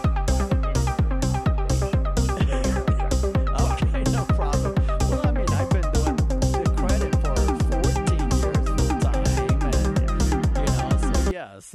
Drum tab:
HH |--o---o---o---o-|--o---o---o---o-|--o---o---o---o-|xxoxxxoxxxoxxxox|
T2 |----------------|----------------|----------------|---o-----o-----o|
BD |o---o---o---o---|o---o---o---o---|o---o---o---o---|o---o---o---o---|

HH |xxoxxxoxxxoxxxox|xxoxxxoxxxoxxxox|
T2 |-----o-----o----|-o-----o-----o--|
BD |o---o---o---o---|o---o---o---o---|